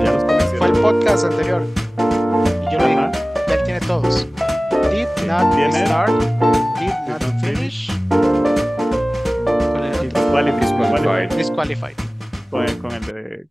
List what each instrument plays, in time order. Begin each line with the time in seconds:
Already playing: grand piano A#3 D4 F4 C5
0.05 upright bass D2, grand piano D5, brush sweep, kick, snare
0.29 grand piano D#5
0.39 upright bass F2, grand piano C5, kick, snare, hi-hat pedal
0.61 grand piano A#3 D4 F4 A4 A#4, snare
0.73 upright bass G2, grand piano A#4, brush sweep, kick, snare
1.07 upright bass A2, grand piano D4 F4 A4 A#4, kick, snare, hi-hat pedal
1.31 snare
1.42 upright bass A#2, brush sweep, kick, snare
1.76 upright bass A2, kick, snare, hi-hat pedal
1.98 grand piano A#3 D4 F4 A4, snare
2.10 upright bass G2, brush sweep, kick, snare
2.32 grand piano A#3 D4 F4 A4
2.44 upright bass F2, grand piano D5, kick, snare, hi-hat pedal
2.67 grand piano F5
2.77 upright bass D#2, grand piano A#3 C#4 F4 G4 G5, brush sweep, kick, snare
3.02 grand piano F5
3.13 upright bass C#2, grand piano D#5, kick, snare, hi-hat pedal
3.35 grand piano D5, snare
3.47 upright bass C2, grand piano C#5, brush sweep, kick, snare
3.59 upright bass A#1
3.71 upright bass G1
3.81 upright bass A#1, kick, snare, hi-hat pedal
4.03 grand piano C4 D4 F#4 A4, snare
4.15 upright bass D2, brush sweep, kick, snare
4.37 grand piano E5, snare
4.48 upright bass C2, kick, snare, hi-hat pedal
4.71 grand piano C4 D4 F#4 A4, snare
4.75 grand piano D#5
4.83 upright bass D2, grand piano D5, brush sweep, kick, snare
5.16 upright bass F#2, kick, snare, hi-hat pedal
5.38 grand piano A#3 D4 F4 A#4 A5, snare
5.51 upright bass G2, brush sweep, kick, snare
5.76 grand piano G5
5.85 upright bass A2, kick, snare, hi-hat pedal
5.90 grand piano F5
6.07 grand piano A#3 D4 F4 A4, snare
6.19 upright bass A#2, brush sweep, kick, snare
6.40 grand piano A#3 D4 F4 A4 A5
6.53 upright bass C3, kick, snare, hi-hat pedal
6.75 grand piano G5, snare
6.87 upright bass D3, grand piano F#5, brush sweep, kick, snare
7.20 upright bass A#2, kick, snare, hi-hat pedal
7.43 snare
7.54 upright bass A2, brush sweep, kick, snare
7.88 upright bass F#2, kick, snare, hi-hat pedal
8.11 grand piano G2 A#3 D4 F4 A4 A#4, snare
8.22 upright bass D2, grand piano C5, brush sweep, kick, snare
8.33 snare
8.45 grand piano D5, muted upright bass stroke, snare
8.56 upright bass A1, kick, snare, hi-hat pedal
8.78 grand piano A#3 D4 F4 A4, muted upright bass stroke, snare
8.91 upright bass A#1, grand piano C5, brush sweep, kick, snare
9.14 snare
9.25 upright bass C2, grand piano A#4, kick, snare, hi-hat pedal
9.37 upright bass A#1
9.46 upright bass G1, grand piano A#3 D4 F4 A4 D5, snare
9.59 upright bass D2, brush sweep, kick, snare
9.93 upright bass D#2, grand piano C5, kick, snare, hi-hat pedal
10.15 grand piano A#3 D4 F4 A4 D5, snare, ride
10.27 upright bass F2, brush sweep
10.48 grand piano F5
10.61 upright bass G2, grand piano A#3 D4 F4 G4 G5, kick, snare, hi-hat pedal
10.83 grand piano F5, snare
10.96 upright bass A#2, grand piano A#3 D4 F4 A4, brush sweep, kick, snare
11.30 upright bass C3, grand piano A#3 D4 F4 C5, kick, snare, hi-hat pedal
11.63 upright bass A#2, brush sweep, kick, snare
11.86 muted upright bass stroke
11.98 upright bass A2, kick, snare, hi-hat pedal
12.20 snare
12.33 upright bass G2, brush sweep, kick, snare
12.54 grand piano A#3 D4 F4 A4
12.67 upright bass F2, kick, snare, hi-hat pedal
12.90 snare
13.01 upright bass D2, brush sweep, kick, snare